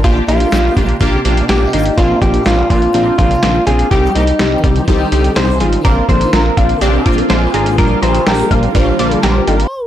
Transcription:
<<
  \new Staff \with { instrumentName = "Synth arpeggio sound" } { \time 4/4 \key bes \mixolydian \tempo 4 = 124 r1 | r1 | r1 | d'''8 c'''8 bes''8 f''8 d''8 d'''8 c'''8 bes''8 |
d'''8 bes''8 g''8 f''8 d''8 d'''8 bes''8 g''8 | }
  \new Staff \with { instrumentName = "Clean electric guitar" } { \time 4/4 \key bes \mixolydian f'8 f'4 r4. g'8 ees'8 | f'8 g'8 f'8 f'4 f'4 aes'8 | g'8 ees'4 r4. c''8 aes'8 | bes'8 c''8 bes'8 r4. c''8 aes'8 |
bes'8 c''8 bes'8 r4. g'8 ees'8 | }
  \new Staff \with { instrumentName = "Analog polysynth" } { \time 4/4 \key bes \mixolydian <bes d' f' g'>8 <bes d' f' g'>8 <bes d' f' g'>8 <bes d' f' g'>8 <bes d' f' g'>8 <bes d' f' g'>8 <bes d' f' g'>8 <bes d' f' g'>8 | <bes c' d' f'>8 <bes c' d' f'>8 <bes c' d' f'>8 <bes c' d' f'>8 <bes c' d' f'>8 <bes c' d' f'>8 <bes c' d' f'>8 <bes c' d' f'>8 | <g c' ees' g'>8 <g c' ees' g'>8 <g c' ees' g'>8 <g c' ees' g'>8 <g c' ees' g'>8 <g c' ees' g'>8 <g c' ees' g'>8 <g c' ees' f'>8 | <bes c' d' f'>8 <bes c' d' f'>8 <bes c' d' f'>8 <bes c' d' f'>8 <bes c' d' g'>8 <bes c' d' f'>8 <bes c' d' f'>8 <bes c' d' f'>8 |
<g bes d' f'>8 <g bes d' f'>8 <g bes d' g'>8 <g bes d' f'>8 <g bes d' f'>8 <g bes d' f'>8 <g bes d' f'>8 <g bes d' f'>8 | }
  \new Staff \with { instrumentName = "String machine" } { \time 4/4 \key bes \mixolydian << { r1 | r1 | r1 | <d f'>1~ |
<d f'>1 | } \\ { r1 | r1 | r1 | <bes c'>1 |
g1 | } >> }
  \new Staff \with { instrumentName = "Analog synth bass" } { \clef bass \time 4/4 \key bes \mixolydian bes,,8 bes,,8 bes,,8 bes,,8 bes,,8 bes,,8 bes,,8 aes,,8 | bes,,8 bes,,8 bes,,8 bes,,8 bes,,8 bes,,8 bes,,8 bes,,8 | c,8 c,8 c,8 c,8 c,8 c,8 c,8 aes,,8 | bes,,8 bes,,8 bes,,8 bes,,8 bes,,8 bes,,8 bes,,8 aes,,8 |
bes,,8 bes,,8 bes,,8 bes,,8 bes,,8 bes,,8 bes,,8 aes,,8 | }
  \new DrumStaff \with { instrumentName = "Drums" } \drummode { \time 4/4 <hh bd>8 hh16 hh16 <hh sn>8 <hh bd>16 hh16 <hh bd>8 hh16 hh16 <hh sn>8 hh16 hh16 | <hh bd>8 <hh bd>16 hh16 <hh sn>8 <hh bd>16 hh16 hh8 <hh bd>16 hh16 <hh sn>8 hh16 hh16 | <hh bd>8 hh16 hh16 <hh sn>8 <hh bd>16 hh16 <hh bd>8 hh16 hh16 <hh sn>8 hh16 hh16 | <hh bd>8 <hh bd>16 hh16 <hh sn>8 <hh bd>16 hh16 hh8 <hh bd>16 hh16 <hh sn>8 hh16 hh16 |
<hh bd>8 hh16 hh16 <hh sn>8 <hh bd>16 hh16 <hh bd>8 hh16 hh16 <hh sn>8 hh16 hh16 | }
>>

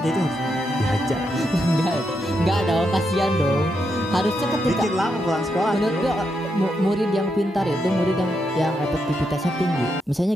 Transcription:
<<
  \new Staff \with { instrumentName = "Violin" } { \time 4/4 \key a \minor \tempo 4 = 97 b''2 e'''2 | f'''8 c'''8 d'''4 dis'''2 | b''2.~ b''8 r8 | r16 e''16 d''8 c''16 d''16 e''16 c''16 d''16 e''16 f''8 g''8 f''8 | }
  \new Staff \with { instrumentName = "Violin" } { \time 4/4 \key a \minor g''2 e''4 d''16 c''16 b'16 a'16 | c''2 b'2 | gis'2.~ gis'8 r8 | a'8 b'8 a'4 f'4 g'8 a'8 | }
  \new Staff \with { instrumentName = "Viola" } { \time 4/4 \key a \minor e'16 d'16 c'8 b16 c'16 d'16 b16 c'16 d'16 e'8 fis'8 e'8 | a'4 g'8 f'8 dis'4 cis'16 dis'16 e'16 fis'16 | e'8 d'16 c'16 b16 c'16 d'16 e'16 gis'8 b'16 a'16 gis'8 e'16 f'16 | e'2 d'8 d'8 c'4 | }
  \new Staff \with { instrumentName = "Cello" } { \clef bass \time 4/4 \key a \minor b,8 c8 d8 b,8 c8 b,8 a,8 g,8 | f,16 a,16 g,8 f,16 g,16 a,16 f,16 fis,16 gis,16 a,8 b,8 a,8 | e2.~ e8 r8 | c16 b,16 a,16 c4~ c16 d4 e8 d8 | }
>>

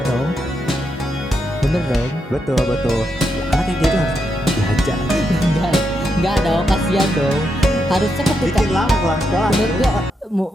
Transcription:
<<
  \new Staff \with { instrumentName = "Felt piano" } { \time 4/4 \key fis \mixolydian \tempo 4 = 95 b'2 r2 | cis''4 r8 fis''8 e''2 | dis''4 cis''4 b'4. r8 | cis''2 ais''2 | }
  \new Staff \with { instrumentName = "Twelve-string acoustic guitar" } { \time 4/4 \key fis \mixolydian cis'8 e'8 cis'8 cis'8 dis'8 cis'8 r4 | cis'8 e'8 cis'8 cis'8 dis8 cis'8 b8 fis'8 | b8 dis'8 cis'8 cis'8 dis'8 cis'8 b8 fis'8 | cis'8 e'8 cis'8 cis'8 dis'8 cis'8 b8 fis'8 | }
  \new Staff \with { instrumentName = "Clean electric guitar" } { \time 4/4 \key fis \mixolydian r1 | <fis, cis e b e'>8 <e b e'>8 <fis, cis e b e'>8 <e e'>8 <cis e b>8 <e b e'>8 <fis, cis e b e'>8 <e b e'>8 | <gis, dis gis b dis' ais'>8 <gis b dis' ais'>8 <gis, dis gis b dis' ais'>8 <gis b dis' ais'>8 <gis b dis'>8 <gis b dis'>8 <gis, dis gis b dis'>8 <gis b dis' ais'>8 | <fis, cis e b e' fis'>8 <e b e' fis'>8 <fis, cis e b e' fis'>8 <e b e' fis'>8 <e b e' fis'>8 <e b e' fis'>8 <fis, cis e b e' fis'>8 <e b e' fis'>8 | }
  \new Staff \with { instrumentName = "Ambient pad" } { \clef bass \time 4/4 \key fis \mixolydian << { <cis e gis fis'>2 r2 | <b, cis fis e''>1 | <dis gis dis'>1 | <b, cis e fis>1 | } \\ { b2. r4 | cis'1~ | cis'1~ | cis'1 | } >> }
  \new Staff \with { instrumentName = "Analog synth bass" } { \clef bass \time 4/4 \key fis \mixolydian cis,8 cis,8 cis,8 cis,8 gis,,8 ais,,8 r4 | fis,,8 fis,,8 fis,,8 fis,,8 fis,,8 gis,,8 fis,,8 fis,,8 | gis,,8 gis,,8 gis,,8 gis,,8 gis,,8 ais,,8 gis,,8 e,,8 | fis,,8 fis,,8 fis,,8 fis,,8 fis,,8 gis,,8 fis,,8 b,,8 | }
  \new DrumStaff \with { instrumentName = "Drums" } \drummode { \time 4/4 hh4 <hh sn>4 <hh bd>8 bd8 <cymc bd>4 | <bd cymr>8 cymr8 <cymr sn tamb>8 <bd cymr>8 <bd cymr>8 cymr8 <cymr sn tamb>8 <bd cymr>8 | cymr8 cymr8 <cymr sn tamb>8 cymr8 <bd cymr>8 <bd cymr>8 <cymr sn tamb>8 cymr8 | <bd cymr>8 cymr8 <cymr sn tamb>8 <bd cymr>8 <bd cymr>8 cymr8 <cymr sn tamb>8 <bd cymr>8 | }
>>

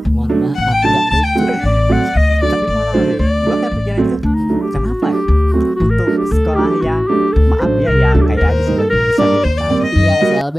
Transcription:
<<
  \new Staff \with { instrumentName = "Violin" } { \time 2/4 \tempo 4 = 115 r4 fis''16 g''16 a''8 | a''16 g''8. d''4 | ees''8 d''8 d''4 | d''4. r8 |
r2 | r2 | r2 | r2 |
bes'8. a'16 bes'4 | c''16 d''8 ees''4~ ees''16 | }
  \new Staff \with { instrumentName = "Clarinet" } { \time 2/4 r4 fis''16 g''16 a''8 | a''16 g''16 fis''8 d''8 fis''8 | ees''8 d''4 c''8 | d''4. r8 |
d'16 ees'8 g'8 fis'8 g'16~ | g'8 fis'8 fis'16 bes'8 g'16 | a'8 g'32 a'32 g'16 fis'8 g'8 | a'8 c''8 bes'8 a'32 g'32 a'16 |
bes'16 c''8 a'16 bes'8 d''8 | c''16 d''8 ees''4~ ees''16 | }
  \new Staff \with { instrumentName = "Upright piano" } { \time 2/4 r8 <fis a d'>16 r8. <fis a d'>16 r16 | r8 <fis a c'>16 r8. <fis a c'>16 r16 | r8 <fis a d'>16 r8. <fis a d'>16 r16 | r8 <fis a d'>16 r8. <fis a c'>16 r16 |
r8 <fis a d'>16 r8. <fis a d'>16 r16 | r8 <fis a c'>16 r8. <fis a d'>16 r16 | r8 <fis a d'>16 r8. <fis a d'>16 r16 | r8 <fis a d'>16 r8. <fis a d'>16 r16 |
r8 <g bes ees'>16 r8. <g bes d'>16 r16 | r8 <g bes c'>16 r8. <g bes fis'>16 r16 | }
  \new Staff \with { instrumentName = "Upright bass" } { \clef bass \time 2/4 d,4 a,,4 | d,4 a,,4 | d,4 a,,4 | d,4 a,,4 |
d,4 a,,8 r8 | d,4 a,,8 r8 | d,4 a,,8 r8 | d,8 a,,8 c,8 d,8 |
ees,4 bes,,8 r8 | ees,4 fis,8 r8 | }
>>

